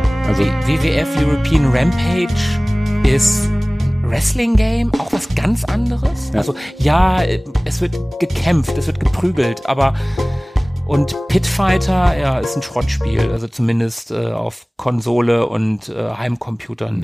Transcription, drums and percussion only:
0.04 kick loud
0.04 cross-stick loud
0.04 closed hi-hat medium
0.24 closed hi-hat soft
0.42 closed hi-hat medium
0.62 closed hi-hat medium
0.80 closed hi-hat medium
1.17 cross-stick medium
1.17 closed hi-hat medium
1.54 kick loud
1.54 cross-stick loud
1.54 closed hi-hat medium
1.74 closed hi-hat soft
1.92 closed hi-hat medium
2.11 closed hi-hat medium
2.29 closed hi-hat loud
2.67 closed hi-hat medium
2.86 closed hi-hat medium
3.04 kick loud
3.04 cross-stick loud
3.04 closed hi-hat medium
3.24 closed hi-hat soft
3.43 closed hi-hat medium
3.62 closed hi-hat medium
3.80 closed hi-hat medium
4.17 closed hi-hat medium
4.55 kick loud
4.94 snare loud
5.13 snare medium
5.30 closed hi-hat loud
5.30 low conga medium
5.68 cross-stick medium
5.68 closed hi-hat medium
5.86 closed hi-hat medium
6.05 kick loud
6.05 cross-stick loud
6.05 closed hi-hat medium
6.24 closed hi-hat soft
6.43 closed hi-hat medium
6.62 closed hi-hat soft
6.81 closed hi-hat medium
7.00 kick medium
7.18 cross-stick medium
7.18 closed hi-hat medium
7.55 kick loud
7.55 cross-stick loud
7.55 closed hi-hat medium
7.75 closed hi-hat soft
7.93 closed hi-hat medium
8.11 closed hi-hat soft
8.30 closed hi-hat loud
8.68 cross-stick medium
8.68 closed hi-hat medium
8.87 closed hi-hat medium
9.05 kick loud
9.05 cross-stick loud
9.05 closed hi-hat medium
9.25 closed hi-hat soft
9.43 closed hi-hat medium
9.62 closed hi-hat soft
9.81 closed hi-hat medium
10.19 cross-stick medium
10.19 closed hi-hat medium
10.56 kick loud
10.56 cross-stick loud
10.56 closed hi-hat medium
10.76 closed hi-hat soft
10.94 closed hi-hat medium
11.13 closed hi-hat soft
11.31 closed hi-hat medium
11.31 low conga medium
11.68 closed hi-hat medium
11.68 low conga medium
11.88 closed hi-hat medium
12.06 kick loud
12.06 cross-stick loud
12.06 closed hi-hat medium
12.25 closed hi-hat soft
12.43 closed hi-hat medium
12.43 high conga soft
12.62 closed hi-hat soft
12.81 closed hi-hat medium
12.81 low conga medium
13.18 cross-stick medium
13.18 closed hi-hat medium
13.18 low conga medium

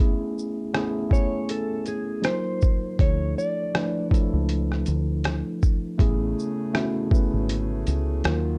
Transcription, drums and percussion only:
0.38 shaker soft
0.74 cross-stick loud
0.74 closed hi-hat medium
1.11 kick medium
1.11 shaker soft
1.49 closed hi-hat medium
1.86 closed hi-hat soft
1.86 shaker soft
2.24 cross-stick medium
2.24 closed hi-hat medium
2.61 kick medium
2.61 shaker soft
2.99 kick loud
2.99 closed hi-hat medium
3.38 shaker soft
3.75 cross-stick loud
3.75 closed hi-hat medium
4.11 kick medium
4.11 closed hi-hat soft
4.11 shaker soft
4.49 closed hi-hat medium
4.72 cross-stick soft
4.86 closed hi-hat soft
4.86 shaker soft
5.24 cross-stick medium
5.24 closed hi-hat medium
5.62 kick medium
5.62 shaker soft
5.99 kick loud
5.99 closed hi-hat medium
6.39 shaker soft
6.75 cross-stick loud
6.75 closed hi-hat medium
7.11 kick medium
7.11 shaker soft
7.49 closed hi-hat medium
7.87 closed hi-hat soft
7.87 shaker soft
8.24 cross-stick loud
8.24 closed hi-hat medium

